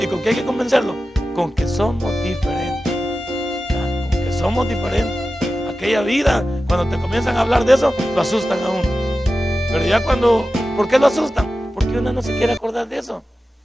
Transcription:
Already playing: fingered electric bass G1, upright piano A#3 D4 G4, violin C5
0.31 upright piano A#3 D4 G4, violin A#4, snare, closed hi-hat
0.73 upright piano A#3 D4 G4, closed hi-hat
1.16 fingered electric bass C2, upright piano A#3 D4 G4, kick, closed hi-hat
1.58 fingered electric bass F1, upright piano C4 D4 F4, kick, closed hi-hat
2.00 upright piano C4 D4 F4, violin D5, closed hi-hat
2.43 upright piano C4 D4 F4, violin G5, kick, closed hi-hat
2.85 upright piano C4 D4 F4, violin F5, snare, closed hi-hat
3.27 upright piano C4 D4 F4, closed hi-hat
3.70 fingered electric bass C2, upright piano C4 D4 F4, kick, closed hi-hat
4.12 fingered electric bass F1, upright piano C4 D4 F4, violin F5, kick, closed hi-hat
4.54 upright piano C4 D4 F4, closed hi-hat
4.97 upright piano C4 D4 F4, kick, closed hi-hat
5.40 upright piano C4 D4 F4, snare, closed hi-hat
5.83 upright piano C4 D4 F4, closed hi-hat
6.26 fingered electric bass C2, upright piano C4 D4 F4, kick, closed hi-hat
6.69 fingered electric bass F1, upright piano A3 F4 G4, violin A4, kick, closed hi-hat
7.12 upright piano A3 F4 G4, closed hi-hat
7.55 upright piano A3 F4 G4, violin C5, kick, closed hi-hat
7.97 upright piano A3 F4 G4, snare, closed hi-hat
8.41 upright piano A3 F4 G4, closed hi-hat
8.84 fingered electric bass C2, upright piano A3 F4 G4, kick, closed hi-hat
9.26 fingered electric bass F1, upright piano A3 F4 G4, violin D5, kick, closed hi-hat
9.68 upright piano A3 F4 G4, closed hi-hat
10.11 upright piano A3 F4 G4, violin C5, kick, closed hi-hat
10.54 upright piano A3 F4 G4, violin A4, snare, closed hi-hat
10.96 upright piano A3 F4 G4, closed hi-hat
11.38 fingered electric bass G1, upright piano A3 F4 G4, kick, closed hi-hat
11.81 fingered electric bass F#1, upright piano A3 D4 F#4, kick, closed hi-hat
12.23 upright piano A3 D4 F#4, violin D5, closed hi-hat

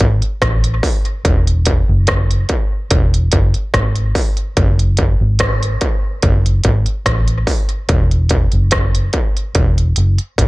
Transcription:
0.01 fingered electric bass G#1, kick
0.22 closed hi-hat
0.42 fingered electric bass A1, kick, cross-stick, closed hi-hat
0.64 closed hi-hat
0.83 kick, open hi-hat
1.05 closed hi-hat
1.25 fingered electric bass E1, kick, closed hi-hat
1.47 closed hi-hat
1.66 kick, closed hi-hat
1.89 fingered electric bass F#1
2.07 kick, cross-stick, closed hi-hat
2.31 closed hi-hat
2.49 kick, closed hi-hat
2.91 fingered electric bass E1, kick, closed hi-hat
3.14 closed hi-hat
3.32 fingered electric bass F#1, kick, closed hi-hat
3.54 closed hi-hat
3.74 fingered electric bass G#1, kick, cross-stick, closed hi-hat
3.96 closed hi-hat
4.15 kick, open hi-hat
4.37 closed hi-hat
4.57 fingered electric bass F#1, kick, closed hi-hat
4.79 closed hi-hat
4.97 kick, closed hi-hat
5.21 fingered electric bass G#1
5.39 kick, cross-stick, closed hi-hat
5.63 closed hi-hat
5.81 kick, closed hi-hat
6.22 fingered electric bass F#1, kick, closed hi-hat
6.46 closed hi-hat
6.64 fingered electric bass G#1, kick, closed hi-hat
6.86 closed hi-hat
7.06 fingered electric bass A1, kick, cross-stick, closed hi-hat
7.28 closed hi-hat
7.47 kick, open hi-hat
7.69 closed hi-hat
7.89 fingered electric bass E1, kick, closed hi-hat
8.11 closed hi-hat
8.29 kick, closed hi-hat
8.52 fingered electric bass F#1, closed hi-hat
8.71 kick, cross-stick, closed hi-hat
8.95 closed hi-hat
9.13 kick, closed hi-hat
9.37 closed hi-hat
9.55 fingered electric bass E1, kick, closed hi-hat
9.78 closed hi-hat
9.96 fingered electric bass F#1, closed hi-hat
10.18 closed hi-hat
10.38 fingered electric bass G#1, kick, closed hi-hat

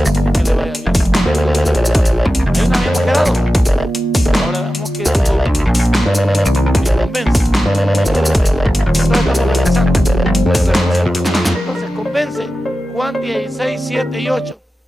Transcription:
Already playing: ambient pad D3 A#3 G4 D5
0.05 wobble bass G1, shaker
0.15 closed hi-hat
0.35 kick, closed hi-hat
0.45 wobble bass F1, closed hi-hat, shaker
0.75 closed hi-hat
0.86 wobble bass F1
0.95 kick, open hi-hat, shaker
1.05 closed hi-hat
1.15 snare, closed hi-hat
1.25 wobble bass D2
1.35 closed hi-hat
1.55 closed hi-hat
1.65 wobble bass D2, shaker
1.75 wobble bass A#1, closed hi-hat
1.85 shaker
1.95 wobble bass A#1, ambient pad A#3 F4, kick, closed hi-hat
2.05 closed hi-hat, shaker
2.25 wobble bass C2, kick
2.35 closed hi-hat
2.46 wobble bass F1
2.55 open hi-hat, shaker
2.66 closed hi-hat
2.75 snare, closed hi-hat
2.85 wobble bass F2
2.95 closed hi-hat, shaker
3.15 closed hi-hat
3.25 wobble bass A#1, shaker
3.35 closed hi-hat
3.55 kick, closed hi-hat
3.65 wobble bass F1, closed hi-hat, shaker
3.95 closed hi-hat
4.15 kick, open hi-hat, shaker
4.25 wobble bass F1, closed hi-hat
4.35 snare, closed hi-hat
4.55 closed hi-hat
4.75 closed hi-hat
4.85 shaker
4.95 closed hi-hat
5.05 wobble bass D2, shaker
5.15 wobble bass C2, ambient pad D#3 C4 G4 C5, kick, closed hi-hat
5.25 closed hi-hat, shaker
5.45 wobble bass D2, kick
5.55 closed hi-hat
5.66 wobble bass A#1
5.75 open hi-hat, shaker
5.85 closed hi-hat
5.95 snare, closed hi-hat
6.06 wobble bass G2
6.15 closed hi-hat, shaker
6.35 closed hi-hat
6.46 wobble bass C2, shaker
6.55 closed hi-hat
6.75 kick, closed hi-hat
6.86 wobble bass A#1, closed hi-hat, shaker
7.15 closed hi-hat
7.26 wobble bass A#1
7.35 kick, open hi-hat, shaker
7.46 closed hi-hat
7.55 snare, closed hi-hat
7.65 wobble bass G2
7.75 closed hi-hat
7.95 closed hi-hat
8.05 wobble bass G1, shaker
8.15 wobble bass D#2, closed hi-hat
8.25 shaker
8.35 wobble bass F1, ambient pad F3, kick, closed hi-hat
8.46 closed hi-hat, shaker
8.65 wobble bass G1, kick
8.75 closed hi-hat
8.86 wobble bass D#1
8.95 open hi-hat, shaker
9.05 closed hi-hat
9.15 snare, closed hi-hat
9.26 wobble bass C2
9.35 closed hi-hat, shaker
9.55 closed hi-hat
9.65 wobble bass F1, shaker
9.75 closed hi-hat
9.95 kick, closed hi-hat
10.05 wobble bass D#1, closed hi-hat, shaker
10.26 wobble bass G1
10.35 closed hi-hat
10.46 wobble bass F2
10.55 kick, open hi-hat, shaker
10.66 closed hi-hat
10.75 snare, closed hi-hat
10.95 closed hi-hat
11.06 wobble bass F2
11.15 closed hi-hat
11.26 snare, shaker
11.35 snare, closed hi-hat
11.45 wobble bass F2, snare, shaker
11.55 ambient pad D3 A#3 G4 A#4, felt piano A#4, crash
11.66 felt piano D4
11.75 felt piano A#4
11.85 felt piano D4
11.95 felt piano D4
12.05 felt piano C5
12.15 felt piano D4
12.25 felt piano D4
12.35 felt piano A4
12.45 felt piano D4
12.55 felt piano D4
12.65 felt piano C5
13.15 ambient pad D3 C4 E4, felt piano C5
13.25 felt piano C4
13.35 felt piano C5
13.45 felt piano C4
13.55 felt piano C4
13.65 felt piano D5
13.75 felt piano C4
13.85 felt piano C4
13.95 felt piano A#4
14.05 felt piano C4
14.15 felt piano C4
14.25 felt piano D5

